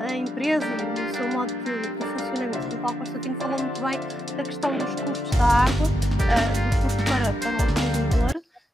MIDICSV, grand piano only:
0, 0, Header, 1, 2, 480
1, 0, Start_track
1, 0, Key_signature, -2, "minor"
1, 0, Tempo, 348837
1, 1566, Time_signature, 4, 2, 24, 8
1, 11454, End_track
2, 0, Start_track
2, 0, Title_t, "Grand piano"
2, 0, Program_c, 0, 0
2, 0, Control_c, 0, 64, 127
2, 0, Note_on_c, 0, 55, 68
2, 0, Note_on_c, 0, 62, 62
2, 0, Note_on_c, 0, 69, 64
2, 0, Note_on_c, 0, 70, 60
2, 0, Note_on_c, 0, 77, 77
2, 807, Note_off_c, 0, 55, 0
2, 812, Note_off_c, 0, 62, 0
2, 817, Note_off_c, 0, 69, 0
2, 822, Note_off_c, 0, 70, 0
2, 827, Note_off_c, 0, 77, 0
2, 834, Note_on_c, 0, 55, 85
2, 839, Note_on_c, 0, 62, 72
2, 843, Note_on_c, 0, 69, 75
2, 849, Note_on_c, 0, 70, 76
2, 853, Note_on_c, 0, 74, 88
2, 1053, Note_off_c, 0, 55, 0
2, 1055, Note_off_c, 0, 62, 0
2, 1057, Note_off_c, 0, 69, 0
2, 1060, Note_off_c, 0, 70, 0
2, 1062, Note_off_c, 0, 74, 0
2, 1075, Note_on_c, 0, 55, 73
2, 1081, Note_on_c, 0, 62, 70
2, 1086, Note_on_c, 0, 69, 66
2, 1090, Note_on_c, 0, 70, 69
2, 1096, Note_on_c, 0, 77, 81
2, 1526, Note_off_c, 0, 55, 0
2, 1536, Note_off_c, 0, 62, 0
2, 1538, Note_off_c, 0, 69, 0
2, 1541, Note_off_c, 0, 70, 0
2, 1543, Note_off_c, 0, 77, 0
2, 1546, Note_on_c, 0, 55, 68
2, 1557, Note_on_c, 0, 62, 62
2, 1566, Note_on_c, 0, 69, 63
2, 1576, Note_on_c, 0, 70, 63
2, 1587, Note_on_c, 0, 77, 76
2, 2729, Note_off_c, 0, 55, 0
2, 2734, Note_off_c, 0, 62, 0
2, 2739, Note_off_c, 0, 69, 0
2, 2744, Note_off_c, 0, 70, 0
2, 2749, Note_off_c, 0, 77, 0
2, 2757, Note_on_c, 0, 55, 78
2, 2761, Note_on_c, 0, 62, 74
2, 2766, Note_on_c, 0, 69, 72
2, 2771, Note_on_c, 0, 70, 79
2, 2776, Note_on_c, 0, 74, 89
2, 2974, Note_off_c, 0, 55, 0
2, 2976, Note_off_c, 0, 62, 0
2, 2978, Note_off_c, 0, 69, 0
2, 2981, Note_off_c, 0, 70, 0
2, 2984, Note_off_c, 0, 74, 0
2, 2995, Note_on_c, 0, 55, 73
2, 3001, Note_on_c, 0, 62, 69
2, 3006, Note_on_c, 0, 69, 66
2, 3010, Note_on_c, 0, 70, 65
2, 3015, Note_on_c, 0, 77, 82
2, 3453, Note_off_c, 0, 55, 0
2, 3454, Note_off_c, 0, 62, 0
2, 3458, Note_off_c, 0, 69, 0
2, 3461, Note_off_c, 0, 70, 0
2, 3463, Note_off_c, 0, 77, 0
2, 3465, Note_on_c, 0, 50, 70
2, 3475, Note_on_c, 0, 62, 66
2, 3485, Note_on_c, 0, 65, 66
2, 3495, Note_on_c, 0, 72, 61
2, 3503, Control_c, 0, 64, 0
2, 3505, Note_on_c, 0, 76, 77
2, 3733, Control_c, 0, 64, 127
2, 4648, Note_off_c, 0, 50, 0
2, 4653, Note_off_c, 0, 62, 0
2, 4658, Note_off_c, 0, 65, 0
2, 4663, Note_off_c, 0, 72, 0
2, 4668, Note_off_c, 0, 76, 0
2, 4675, Note_on_c, 0, 50, 84
2, 4680, Note_on_c, 0, 62, 76
2, 4685, Note_on_c, 0, 65, 75
2, 4690, Note_on_c, 0, 72, 75
2, 4694, Note_on_c, 0, 74, 88
2, 4893, Note_off_c, 0, 50, 0
2, 4895, Note_off_c, 0, 62, 0
2, 4898, Note_off_c, 0, 65, 0
2, 4900, Note_off_c, 0, 72, 0
2, 4902, Note_off_c, 0, 74, 0
2, 4916, Note_on_c, 0, 50, 71
2, 4921, Note_on_c, 0, 62, 69
2, 4926, Note_on_c, 0, 65, 66
2, 4931, Note_on_c, 0, 72, 65
2, 4936, Note_on_c, 0, 76, 83
2, 5362, Note_off_c, 0, 50, 0
2, 5373, Note_off_c, 0, 62, 0
2, 5379, Note_off_c, 0, 65, 0
2, 5381, Note_off_c, 0, 72, 0
2, 5383, Note_off_c, 0, 76, 0
2, 5383, Note_on_c, 0, 50, 68
2, 5393, Note_on_c, 0, 62, 64
2, 5402, Note_on_c, 0, 65, 62
2, 5413, Note_on_c, 0, 72, 65
2, 5423, Note_on_c, 0, 76, 76
2, 6567, Note_off_c, 0, 50, 0
2, 6572, Note_off_c, 0, 62, 0
2, 6577, Note_off_c, 0, 65, 0
2, 6582, Note_off_c, 0, 72, 0
2, 6587, Note_off_c, 0, 76, 0
2, 6594, Note_on_c, 0, 50, 86
2, 6598, Note_on_c, 0, 62, 77
2, 6603, Note_on_c, 0, 65, 80
2, 6609, Note_on_c, 0, 72, 80
2, 6613, Note_on_c, 0, 74, 90
2, 6813, Note_off_c, 0, 50, 0
2, 6815, Note_off_c, 0, 62, 0
2, 6817, Note_off_c, 0, 65, 0
2, 6820, Note_off_c, 0, 72, 0
2, 6822, Note_off_c, 0, 74, 0
2, 6837, Note_on_c, 0, 50, 75
2, 6841, Note_on_c, 0, 62, 72
2, 6846, Note_on_c, 0, 65, 70
2, 6850, Note_on_c, 0, 72, 65
2, 6856, Note_on_c, 0, 76, 78
2, 7294, Note_off_c, 0, 50, 0
2, 7294, Note_off_c, 0, 62, 0
2, 7298, Note_off_c, 0, 65, 0
2, 7301, Note_off_c, 0, 72, 0
2, 7304, Note_off_c, 0, 76, 0
2, 7305, Note_on_c, 0, 55, 73
2, 7315, Note_on_c, 0, 62, 71
2, 7325, Note_on_c, 0, 69, 68
2, 7336, Note_on_c, 0, 70, 70
2, 7341, Control_c, 0, 64, 0
2, 7345, Note_on_c, 0, 77, 82
2, 7615, Control_c, 0, 64, 127
2, 8488, Note_off_c, 0, 55, 0
2, 8493, Note_off_c, 0, 62, 0
2, 8498, Note_off_c, 0, 69, 0
2, 8503, Note_off_c, 0, 70, 0
2, 8508, Note_off_c, 0, 77, 0
2, 8515, Note_on_c, 0, 55, 91
2, 8521, Note_on_c, 0, 62, 79
2, 8525, Note_on_c, 0, 69, 82
2, 8530, Note_on_c, 0, 70, 84
2, 8536, Note_on_c, 0, 74, 97
2, 8733, Note_off_c, 0, 55, 0
2, 8736, Note_off_c, 0, 62, 0
2, 8738, Note_off_c, 0, 69, 0
2, 8740, Note_off_c, 0, 70, 0
2, 8743, Note_off_c, 0, 74, 0
2, 8755, Note_on_c, 0, 55, 78
2, 8760, Note_on_c, 0, 62, 77
2, 8764, Note_on_c, 0, 69, 73
2, 8770, Note_on_c, 0, 70, 76
2, 8774, Note_on_c, 0, 77, 89
2, 9205, Note_off_c, 0, 55, 0
2, 9215, Note_off_c, 0, 62, 0
2, 9218, Note_off_c, 0, 69, 0
2, 9221, Note_off_c, 0, 70, 0
2, 9223, Note_off_c, 0, 77, 0
2, 9226, Note_on_c, 0, 55, 74
2, 9236, Note_on_c, 0, 62, 73
2, 9246, Note_on_c, 0, 69, 71
2, 9255, Note_on_c, 0, 70, 70
2, 9265, Note_on_c, 0, 77, 85
2, 10408, Note_off_c, 0, 55, 0
2, 10413, Note_off_c, 0, 62, 0
2, 10418, Note_off_c, 0, 69, 0
2, 10423, Note_off_c, 0, 70, 0
2, 10428, Note_off_c, 0, 77, 0
2, 10435, Note_on_c, 0, 55, 89
2, 10440, Note_on_c, 0, 62, 84
2, 10445, Note_on_c, 0, 69, 82
2, 10450, Note_on_c, 0, 70, 83
2, 10455, Note_on_c, 0, 74, 101
2, 10653, Note_off_c, 0, 55, 0
2, 10656, Note_off_c, 0, 62, 0
2, 10658, Note_off_c, 0, 69, 0
2, 10661, Note_off_c, 0, 70, 0
2, 10663, Note_off_c, 0, 74, 0
2, 10675, Note_on_c, 0, 55, 79
2, 10680, Note_on_c, 0, 62, 74
2, 10685, Note_on_c, 0, 69, 74
2, 10690, Note_on_c, 0, 70, 77
2, 10695, Note_on_c, 0, 77, 88
2, 11133, Note_off_c, 0, 55, 0
2, 11135, Note_off_c, 0, 62, 0
2, 11138, Note_off_c, 0, 69, 0
2, 11140, Note_off_c, 0, 70, 0
2, 11143, Note_off_c, 0, 77, 0
2, 11145, Note_on_c, 0, 50, 82
2, 11156, Note_on_c, 0, 62, 71
2, 11164, Note_on_c, 0, 65, 70
2, 11174, Note_on_c, 0, 72, 70
2, 11185, Control_c, 0, 64, 0
2, 11185, Note_on_c, 0, 76, 84
2, 11397, Control_c, 0, 64, 127
2, 11454, Note_off_c, 0, 50, 0
2, 11454, Note_off_c, 0, 62, 0
2, 11454, Note_off_c, 0, 65, 0
2, 11454, Note_off_c, 0, 72, 0
2, 11454, Note_off_c, 0, 76, 0
2, 11454, End_track
0, 0, End_of_file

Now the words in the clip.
a empresa e, e, o seu modo de, de, funcionamento. O Paulo Constantino falou muito bem da questão dos custos da água, uh, do custo para, para o utilizador